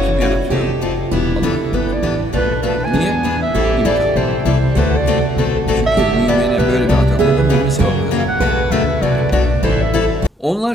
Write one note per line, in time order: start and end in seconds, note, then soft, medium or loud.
0.00 0.38 F#1 medium
0.00 0.47 E4 medium
0.00 0.39 C#5 medium
0.21 0.31 C#3 medium
0.21 0.31 E3 medium
0.21 0.32 A3 medium
0.21 0.32 C#4 medium
0.21 0.32 F#4 medium
0.50 0.99 F1 medium
0.50 0.70 F3 medium
0.50 0.70 C4 medium
0.50 0.71 D#4 medium
0.50 1.13 G4 medium
0.50 0.71 A4 medium
0.81 0.92 F3 medium
0.81 0.92 C4 medium
0.81 0.92 D#4 medium
0.81 0.92 A4 medium
1.11 1.36 E1 medium
1.11 1.31 E3 medium
1.11 1.31 B3 medium
1.11 1.32 D4 medium
1.11 2.29 E4 medium
1.11 1.32 G4 medium
1.42 1.68 F#1 medium
1.42 1.53 E3 medium
1.42 1.53 B3 medium
1.42 1.53 D4 medium
1.42 1.54 G4 medium
1.42 1.76 A4 medium
1.72 1.98 G1 medium
1.72 1.92 E3 medium
1.72 1.92 B3 medium
1.72 1.93 D4 medium
1.72 1.93 G4 medium
1.72 1.94 B4 medium
1.93 2.22 D5 medium
2.02 2.28 A1 medium
2.02 2.13 E3 medium
2.02 2.14 B3 medium
2.02 2.14 D4 medium
2.02 2.14 G4 medium
2.33 2.82 B1 medium
2.33 2.52 B2 medium
2.33 2.53 F3 medium
2.33 2.53 A3 medium
2.33 2.53 D4 medium
2.33 2.93 D4 medium
2.33 2.53 A4 medium
2.33 2.60 B4 medium
2.62 2.74 B2 medium
2.62 2.74 F3 medium
2.62 2.74 A3 medium
2.62 2.74 D4 medium
2.62 2.74 A4 medium
2.62 2.68 A#4 medium
2.66 2.86 B4 medium
2.85 3.42 G#5 medium
2.93 3.42 E2 medium
2.93 3.13 E3 medium
2.93 3.25 B3 medium
2.93 3.13 B3 medium
2.93 3.14 D4 medium
2.93 3.14 G#4 medium
3.23 3.35 E3 medium
3.23 3.35 B3 medium
3.23 3.35 D4 medium
3.23 3.52 E4 medium
3.23 3.35 G#4 medium
3.42 3.87 E5 loud
3.54 3.79 A1 medium
3.54 3.74 E3 medium
3.54 3.74 G3 medium
3.54 3.74 C4 medium
3.54 3.74 E4 medium
3.54 4.75 G4 medium
3.54 3.74 A4 medium
3.85 4.11 A1 medium
3.85 3.96 E3 medium
3.85 3.96 G3 medium
3.85 3.96 C4 medium
3.85 3.96 E4 medium
3.85 3.96 A4 medium
3.85 4.18 D5 medium
4.15 4.41 B1 medium
4.15 4.35 E3 medium
4.15 4.35 G3 medium
4.15 4.35 C4 medium
4.15 4.35 E4 medium
4.15 4.36 A4 medium
4.15 4.46 C5 medium
4.45 4.71 C2 medium
4.45 4.56 E3 medium
4.45 4.56 G3 medium
4.45 4.57 C4 medium
4.45 4.57 E4 medium
4.45 4.57 A4 medium
4.45 4.80 C5 medium
4.75 5.25 D2 medium
4.75 4.96 D3 medium
4.75 4.96 A3 medium
4.75 4.96 C4 medium
4.75 5.97 F#4 medium
4.75 4.96 F#4 medium
4.75 4.96 A4 medium
4.75 4.98 B4 medium
4.96 5.26 D5 medium
5.07 5.17 D3 medium
5.07 5.18 A3 medium
5.07 5.18 C4 medium
5.07 5.18 F#4 medium
5.07 5.18 A4 medium
5.36 5.62 B1 medium
5.36 5.57 D3 medium
5.36 5.57 A3 medium
5.36 5.57 C4 medium
5.36 5.57 F#4 medium
5.36 5.57 A4 medium
5.66 5.93 A1 medium
5.66 5.78 D3 medium
5.66 5.78 A3 medium
5.66 5.78 C4 medium
5.66 5.79 F#4 medium
5.66 5.79 A4 medium
5.86 6.30 E5 loud
5.97 6.46 G1 medium
5.97 6.17 D3 medium
5.97 6.17 F#3 medium
5.97 6.18 B3 medium
5.97 6.18 D4 medium
5.97 7.15 G4 medium
5.97 6.18 G4 medium
6.28 6.39 D3 medium
6.28 6.39 F#3 medium
6.28 6.39 B3 medium
6.28 6.39 D4 medium
6.28 6.39 G4 medium
6.28 6.57 D5 loud
6.58 6.84 B1 medium
6.58 6.78 D3 medium
6.58 6.78 F#3 medium
6.58 6.78 B3 medium
6.58 6.78 D4 medium
6.58 6.79 G4 medium
6.58 6.89 B4 medium
6.88 7.15 C2 medium
6.88 6.99 D3 medium
6.88 7.00 F#3 medium
6.88 7.00 B3 medium
6.88 7.00 D4 medium
6.88 7.00 G4 medium
6.88 7.18 D5 medium
7.19 7.68 C#2 medium
7.19 7.39 C#3 medium
7.19 7.39 E3 medium
7.19 7.39 B3 medium
7.19 7.39 C#4 medium
7.19 7.76 G#4 medium
7.19 7.39 G#4 medium
7.19 7.35 E5 medium
7.38 7.66 B4 medium
7.49 7.60 C#3 medium
7.49 7.60 E3 medium
7.49 7.60 B3 medium
7.49 7.60 C#4 medium
7.49 7.61 G#4 medium
7.79 8.28 F#2 medium
7.79 7.99 C#3 medium
7.79 7.99 E3 medium
7.79 7.99 A#3 medium
7.79 7.99 C#4 medium
7.79 7.99 F#4 medium
7.79 8.24 A#4 medium
8.11 8.21 C#3 medium
8.11 8.21 E3 medium
8.11 8.21 A#3 medium
8.11 8.22 C#4 medium
8.11 8.22 F#4 medium
8.28 8.73 F#5 medium
8.40 8.65 B1 medium
8.40 8.60 B2 medium
8.40 8.60 F#3 medium
8.40 8.60 A3 medium
8.40 8.61 D4 medium
8.40 8.61 F#4 medium
8.40 9.66 B4 medium
8.71 8.97 D2 medium
8.71 8.82 B2 medium
8.71 8.82 F#3 medium
8.71 8.82 A3 medium
8.71 8.82 D4 medium
8.71 8.82 F#4 medium
8.71 9.03 E5 loud
9.02 9.27 C2 medium
9.02 9.21 B2 medium
9.02 9.21 F#3 medium
9.02 9.21 A3 medium
9.02 9.22 D4 medium
9.02 9.22 F#4 medium
9.02 9.31 D5 medium
9.32 9.58 B1 medium
9.32 9.43 B2 medium
9.32 9.43 F#3 medium
9.32 9.43 A3 medium
9.32 9.43 D4 medium
9.32 9.43 F#4 medium
9.32 9.60 D5 medium
9.62 10.11 A1 medium
9.62 9.82 E3 medium
9.62 9.82 G3 medium
9.62 9.82 C4 medium
9.62 10.19 E4 medium
9.62 9.82 E4 medium
9.62 9.82 A4 medium
9.62 9.83 C5 medium
9.81 10.11 E5 medium
9.94 10.04 E3 medium
9.94 10.04 G3 medium
9.94 10.04 C4 medium
9.94 10.04 E4 medium
9.94 10.04 A4 medium
10.22 10.27 D2 medium
10.22 10.27 F#4 medium